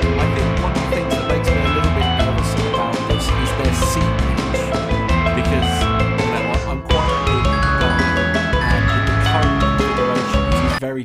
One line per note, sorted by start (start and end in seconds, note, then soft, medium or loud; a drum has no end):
0.00 0.18 E2 medium
0.00 1.11 A2 medium
0.00 1.45 A2 medium
0.00 0.93 E3 medium
0.00 1.46 E3 medium
0.00 1.47 A3 medium
0.00 1.48 C4 loud
0.00 0.76 C4 medium
0.00 1.49 E4 loud
0.00 0.40 F#4 medium
0.00 0.19 G#4 medium
0.00 1.49 C5 loud
0.00 kick medium
0.00 closed hi-hat medium
0.19 0.37 A1 medium
0.19 0.58 E4 medium
0.19 0.56 C5 medium
0.19 kick medium
0.19 closed hi-hat medium
0.39 0.55 A1 medium
0.39 2.20 F#4 medium
0.39 kick loud
0.39 snare soft
0.39 closed hi-hat medium
0.57 1.20 C2 loud
0.57 2.03 E4 medium
0.57 kick medium
0.57 snare soft
0.57 closed hi-hat medium
0.75 1.84 C4 medium
0.75 snare loud
0.75 closed hi-hat medium
0.92 1.30 E3 medium
0.92 1.11 C5 medium
0.92 snare soft
0.92 closed hi-hat medium
1.11 1.48 A2 medium
1.11 1.29 E5 medium
1.11 snare loud
1.11 closed hi-hat loud
1.30 1.45 A1 medium
1.30 1.65 E3 medium
1.30 1.47 B4 medium
1.30 kick medium
1.30 closed hi-hat medium
1.46 1.79 E2 medium
1.46 3.27 A2 medium
1.46 2.93 A2 medium
1.46 3.27 E3 medium
1.46 3.28 A3 medium
1.46 3.29 C4 loud
1.46 3.29 E4 loud
1.46 1.65 C5 medium
1.46 kick loud
1.46 closed hi-hat medium
1.50 3.30 C5 loud
1.65 2.74 E3 medium
1.65 2.01 E5 medium
1.65 closed hi-hat medium
1.84 2.15 E2 medium
1.84 2.57 C4 medium
1.84 kick loud
1.84 closed hi-hat loud
2.01 2.39 E4 medium
2.01 2.19 F#5 medium
2.01 closed hi-hat medium
2.19 2.36 A2 medium
2.19 4.02 F#4 medium
2.19 2.38 E5 medium
2.19 kick loud
2.19 closed hi-hat loud
2.38 2.54 A1 medium
2.38 3.82 E4 medium
2.38 2.56 C5 medium
2.38 kick medium
2.38 closed hi-hat medium
2.56 3.65 C4 medium
2.56 2.73 A4 medium
2.56 snare loud
2.56 closed hi-hat loud
2.74 3.10 E3 medium
2.74 3.10 C5 medium
2.74 closed hi-hat medium
2.93 3.29 A2 medium
2.93 snare loud
2.93 closed hi-hat loud
3.10 3.26 A1 medium
3.10 3.47 E3 medium
3.10 3.28 D5 medium
3.10 kick medium
3.10 closed hi-hat medium
3.27 3.44 A1 medium
3.27 5.06 A2 loud
3.27 4.73 A2 medium
3.27 5.07 E3 medium
3.27 5.07 A3 loud
3.27 5.08 C4 medium
3.27 5.09 E4 medium
3.27 3.47 B4 loud
3.27 5.09 C5 loud
3.27 kick loud
3.27 closed hi-hat medium
3.47 4.54 E3 medium
3.47 3.65 C5 medium
3.47 snare soft
3.47 closed hi-hat medium
3.65 3.80 E2 medium
3.65 4.36 C4 medium
3.65 3.82 G#4 medium
3.65 kick loud
3.65 closed hi-hat medium
3.82 3.98 A1 loud
3.82 4.19 E4 medium
3.82 4.18 C5 medium
3.82 kick medium
3.82 snare soft
3.82 closed hi-hat medium
4.01 4.16 A1 medium
4.01 5.82 F#4 medium
4.01 kick loud
4.01 closed hi-hat loud
4.19 4.82 C2 loud
4.19 5.07 E4 medium
4.19 kick medium
4.19 snare soft
4.19 closed hi-hat medium
4.37 5.07 C4 medium
4.37 snare loud
4.37 closed hi-hat loud
4.54 4.91 E3 medium
4.54 4.73 C5 medium
4.54 closed hi-hat medium
4.72 5.07 A2 medium
4.72 4.91 E5 medium
4.72 snare loud
4.72 closed hi-hat medium
4.89 5.07 A1 medium
4.89 5.28 E3 medium
4.89 5.08 B4 medium
4.89 kick medium
4.89 snare soft
4.89 closed hi-hat medium
5.07 5.41 E2 medium
5.07 6.52 A2 medium
5.07 6.52 E3 medium
5.07 6.53 A3 medium
5.07 6.53 C4 loud
5.07 6.53 E4 loud
5.07 5.27 C5 medium
5.07 6.54 C5 loud
5.07 kick loud
5.07 closed hi-hat loud
5.26 6.34 E3 medium
5.26 5.62 E5 medium
5.26 closed hi-hat medium
5.45 5.77 E2 medium
5.45 6.18 C4 medium
5.45 kick loud
5.45 snare soft
5.45 closed hi-hat medium
5.62 5.99 E4 medium
5.62 5.81 F#5 medium
5.62 closed hi-hat medium
5.81 5.97 A2 medium
5.81 8.36 F#4 medium
5.81 6.00 E5 medium
5.81 kick loud
5.81 closed hi-hat medium
5.99 6.15 A1 medium
5.99 6.52 E4 medium
5.99 6.18 C5 medium
5.99 kick medium
5.99 closed hi-hat medium
6.18 6.52 C4 medium
6.18 6.38 A4 medium
6.18 snare loud
6.18 closed hi-hat medium
6.36 8.35 E3 medium
6.36 6.73 C5 medium
6.36 closed hi-hat medium
6.54 kick loud
6.54 crash loud
6.89 7.06 C#2 medium
6.89 8.68 C#3 medium
6.89 8.70 E3 loud
6.89 8.70 G#3 loud
6.89 8.70 C#4 medium
6.89 8.71 G#4 loud
6.89 7.08 B4 medium
6.89 kick loud
6.89 crash loud
7.08 7.26 C#5 medium
7.08 7.27 C#6 medium
7.08 ride medium
7.27 7.42 G#1 loud
7.27 7.45 G#4 medium
7.27 7.55 E6 medium
7.27 kick loud
7.27 snare soft
7.27 ride loud
7.45 7.60 C#2 loud
7.45 7.81 C#5 medium
7.45 kick medium
7.45 snare soft
7.45 ride loud
7.53 7.62 G#6 loud
7.62 7.79 C#2 medium
7.62 7.91 F#6 loud
7.62 kick loud
7.62 ride loud
7.81 8.44 E2 loud
7.81 8.16 B4 medium
7.81 kick medium
7.81 ride medium
7.90 7.99 G#6 loud
7.99 8.16 B6 loud
7.99 snare loud
7.99 ride loud
8.16 8.35 C#5 medium
8.16 8.35 G#6 loud
8.16 snare soft
8.16 ride medium
8.34 8.53 E5 medium
8.34 8.60 B6 loud
8.34 snare loud
8.34 ride loud
8.53 8.69 C#2 loud
8.53 8.71 B4 medium
8.53 kick medium
8.53 ride medium
8.61 8.71 A6 loud
8.69 9.03 G#1 loud
8.69 10.50 C#3 medium
8.69 10.51 E3 loud
8.69 10.51 G#3 loud
8.69 10.51 C#4 loud
8.69 10.52 G#4 loud
8.69 8.90 C#5 medium
8.69 8.89 G#6 loud
8.69 kick loud
8.69 ride loud
8.88 9.26 E5 medium
8.88 9.45 E6 medium
8.88 snare soft
8.88 ride medium
9.07 9.39 G#1 medium
9.07 kick loud
9.07 snare soft
9.07 ride loud
9.25 9.45 F#5 medium
9.25 ride medium
9.42 9.59 C#3 loud
9.42 9.62 E5 medium
9.42 9.62 C#6 medium
9.42 kick loud
9.42 ride loud
9.60 9.77 C#2 medium
9.60 9.80 C#5 medium
9.60 9.80 E6 medium
9.60 kick medium
9.60 ride medium
9.78 9.98 G#4 medium
9.78 10.31 C#6 medium
9.78 snare loud
9.78 ride loud
9.97 10.34 B4 medium
9.97 ride medium
10.15 snare loud
10.15 ride loud
10.33 10.50 C#2 loud
10.33 10.52 C#5 medium
10.33 kick medium
10.33 snare soft
10.33 ride medium
10.51 10.68 E2 medium
10.51 10.78 E3 medium
10.51 10.78 B3 loud
10.51 10.78 D4 loud
10.51 10.78 G#4 loud
10.51 10.70 C#5 medium
10.51 kick loud
10.51 ride loud
10.70 10.78 D5 medium
10.70 10.78 A6 loud
10.70 snare soft
10.70 ride medium